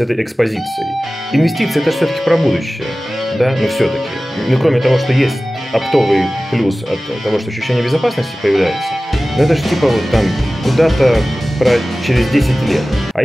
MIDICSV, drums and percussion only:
0, 0, Header, 1, 2, 480
1, 0, Start_track
1, 0, Tempo, 505902
1, 985, Time_signature, 4, 2, 24, 8
1, 12439, End_track
2, 0, Start_track
2, 0, Title_t, "Drums"
2, 8661, Note_on_c, 9, 42, 74
2, 8663, Note_on_c, 9, 36, 105
2, 8756, Note_off_c, 9, 42, 0
2, 8758, Note_off_c, 9, 36, 0
2, 8901, Note_on_c, 9, 42, 55
2, 8995, Note_off_c, 9, 42, 0
2, 9141, Note_on_c, 9, 42, 74
2, 9158, Note_on_c, 9, 38, 97
2, 9236, Note_off_c, 9, 42, 0
2, 9253, Note_off_c, 9, 38, 0
2, 9381, Note_on_c, 9, 42, 56
2, 9476, Note_off_c, 9, 42, 0
2, 9613, Note_on_c, 9, 42, 77
2, 9618, Note_on_c, 9, 36, 93
2, 9708, Note_off_c, 9, 42, 0
2, 9712, Note_off_c, 9, 36, 0
2, 9749, Note_on_c, 9, 38, 27
2, 9844, Note_off_c, 9, 38, 0
2, 9856, Note_on_c, 9, 42, 56
2, 9858, Note_on_c, 9, 36, 102
2, 9951, Note_off_c, 9, 42, 0
2, 9953, Note_off_c, 9, 36, 0
2, 10088, Note_on_c, 9, 42, 76
2, 10105, Note_on_c, 9, 38, 97
2, 10183, Note_off_c, 9, 42, 0
2, 10200, Note_off_c, 9, 38, 0
2, 10335, Note_on_c, 9, 42, 66
2, 10339, Note_on_c, 9, 36, 105
2, 10429, Note_off_c, 9, 42, 0
2, 10434, Note_off_c, 9, 36, 0
2, 10574, Note_on_c, 9, 42, 86
2, 10580, Note_on_c, 9, 36, 104
2, 10669, Note_off_c, 9, 42, 0
2, 10675, Note_off_c, 9, 36, 0
2, 10822, Note_on_c, 9, 42, 59
2, 10917, Note_off_c, 9, 42, 0
2, 11056, Note_on_c, 9, 42, 83
2, 11073, Note_on_c, 9, 38, 101
2, 11150, Note_off_c, 9, 42, 0
2, 11167, Note_off_c, 9, 38, 0
2, 11298, Note_on_c, 9, 42, 59
2, 11393, Note_off_c, 9, 42, 0
2, 11532, Note_on_c, 9, 42, 81
2, 11541, Note_on_c, 9, 36, 94
2, 11627, Note_off_c, 9, 42, 0
2, 11636, Note_off_c, 9, 36, 0
2, 11778, Note_on_c, 9, 42, 59
2, 11780, Note_on_c, 9, 36, 94
2, 11872, Note_off_c, 9, 42, 0
2, 11875, Note_off_c, 9, 36, 0
2, 12016, Note_on_c, 9, 42, 73
2, 12033, Note_on_c, 9, 38, 102
2, 12111, Note_off_c, 9, 42, 0
2, 12128, Note_off_c, 9, 38, 0
2, 12263, Note_on_c, 9, 42, 58
2, 12264, Note_on_c, 9, 36, 103
2, 12357, Note_off_c, 9, 42, 0
2, 12359, Note_off_c, 9, 36, 0
2, 12439, End_track
0, 0, End_of_file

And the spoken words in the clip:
этой экспозицией. Инвестиции– это все-таки про будущее. Да, но все-таки. Ну, кроме того, что есть оптовый плюс от того, что ощущение безопасности появляется, но это же типа вот там куда-то про через 10 лет. А